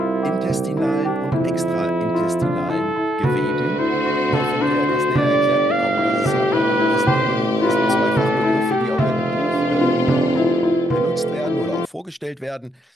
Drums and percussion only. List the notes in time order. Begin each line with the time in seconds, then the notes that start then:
0.23 frame drum
0.50 frame drum
1.32 frame drum
1.60 frame drum
2.42 frame drum
3.24 frame drum
3.51 frame drum
4.06 frame drum
4.33 frame drum
5.15 frame drum
5.43 frame drum
5.98 frame drum
6.25 frame drum
7.07 frame drum
7.35 frame drum
7.89 frame drum
8.17 frame drum
8.99 frame drum
9.81 frame drum
10.08 frame drum
10.35 frame drum
10.63 frame drum
10.90 frame drum